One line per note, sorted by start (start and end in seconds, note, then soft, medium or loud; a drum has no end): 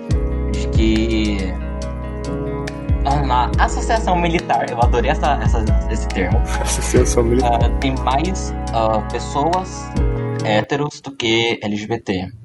0.00 0.18 D#3 medium
0.00 0.19 A#3 medium
0.00 0.57 C#4 medium
0.00 1.04 G#4 medium
0.09 0.72 B1 loud
0.09 1.81 B2 medium
0.09 2.20 D#3 medium
0.09 2.21 B3 medium
0.09 2.22 C#4 medium
0.09 10.64 G#4 medium
0.09 3.50 C#5 medium
0.09 3.50 D#5 medium
0.09 3.50 B5 medium
0.09 kick loud
0.09 closed hi-hat medium
0.14 2.23 G#4 medium
0.32 0.75 G#3 medium
0.54 1.17 D#3 medium
0.54 closed hi-hat medium
0.75 2.85 B1 loud
0.75 1.39 G#3 medium
0.75 kick loud
0.96 2.68 C#4 medium
0.96 finger snap loud
0.96 closed hi-hat soft
1.11 closed hi-hat medium
1.18 1.60 D#3 medium
1.25 closed hi-hat medium
1.39 2.03 G#3 medium
1.39 closed hi-hat medium
1.61 2.25 D#3 medium
1.82 3.53 B2 medium
1.82 closed hi-hat medium
2.04 2.46 G#3 medium
2.24 2.31 C#3 soft
2.24 2.89 D#3 medium
2.24 3.54 B3 medium
2.24 3.54 C#4 medium
2.24 3.55 G#4 medium
2.24 closed hi-hat medium
2.31 3.54 D#3 medium
2.47 3.10 G#3 medium
2.67 4.39 C#4 medium
2.67 finger snap loud
2.67 closed hi-hat medium
2.89 3.51 B1 loud
2.89 3.32 D#3 medium
2.89 kick medium
3.11 3.74 G#3 medium
3.11 closed hi-hat medium
3.32 3.96 D#3 medium
3.51 4.36 A#1 loud
3.51 5.23 A#2 medium
3.51 6.93 D#3 medium
3.51 6.91 E3 medium
3.51 6.92 A#3 medium
3.51 6.93 C#5 medium
3.51 9.93 F#5 medium
3.51 6.93 A#5 medium
3.51 kick loud
3.51 closed hi-hat medium
3.57 6.94 G#4 medium
3.75 4.17 G#3 medium
3.96 4.60 E3 medium
3.96 closed hi-hat medium
4.18 4.82 G#3 medium
4.39 6.10 D#4 medium
4.39 finger snap loud
4.39 closed hi-hat soft
4.53 closed hi-hat medium
4.61 5.02 E3 medium
4.68 closed hi-hat medium
4.82 5.44 A#1 loud
4.82 5.46 G#3 medium
4.82 kick medium
4.82 closed hi-hat medium
5.04 5.66 E3 medium
5.24 6.96 A#2 medium
5.24 closed hi-hat medium
5.45 5.66 C#2 medium
5.45 5.89 G#3 medium
5.45 kick medium
5.67 6.30 A#1 loud
5.67 6.31 E3 medium
5.67 6.08 E5 medium
5.67 kick medium
5.67 closed hi-hat medium
5.89 6.53 G#3 medium
6.10 7.82 D#4 medium
6.10 6.51 F#5 medium
6.10 finger snap loud
6.10 closed hi-hat medium
6.32 6.94 A#1 loud
6.32 6.74 E3 medium
6.32 kick medium
6.54 7.17 G#3 medium
6.54 6.94 G#5 medium
6.54 closed hi-hat medium
6.75 7.05 E3 medium
6.94 7.58 B1 loud
6.94 8.67 B2 medium
6.94 9.91 D#3 medium
6.94 9.92 B3 medium
6.94 10.64 C#5 medium
6.94 9.93 B5 medium
6.94 kick loud
6.94 closed hi-hat medium
6.98 9.93 C#4 medium
6.98 9.94 G#4 medium
7.18 7.60 G#3 medium
7.39 8.03 D#3 medium
7.39 closed hi-hat medium
7.61 9.92 B1 loud
7.61 8.25 G#3 medium
7.61 kick loud
7.82 9.53 C#4 medium
7.82 finger snap loud
7.82 closed hi-hat soft
7.97 closed hi-hat medium
8.04 8.46 D#3 medium
8.11 closed hi-hat medium
8.25 8.89 G#3 medium
8.25 closed hi-hat medium
8.47 9.11 D#3 medium
8.67 10.05 B2 medium
8.67 closed hi-hat medium
8.90 9.32 G#3 medium
9.10 9.75 D#3 medium
9.10 closed hi-hat medium
9.33 10.18 G#3 medium
9.53 10.42 C#4 medium
9.53 finger snap loud
9.53 closed hi-hat medium
9.75 9.96 D#3 medium
9.94 10.64 A#2 loud
9.94 10.64 D#3 medium
9.94 10.39 D#3 medium
9.94 10.64 A#3 medium
9.94 10.64 C#4 medium
9.94 10.64 D#5 medium
9.94 10.64 A#5 medium
9.94 kick loud
9.94 closed hi-hat medium
10.00 10.64 G#4 medium
10.18 10.64 A#3 medium
10.39 10.64 D#3 medium
10.39 closed hi-hat medium
10.61 10.64 C#4 medium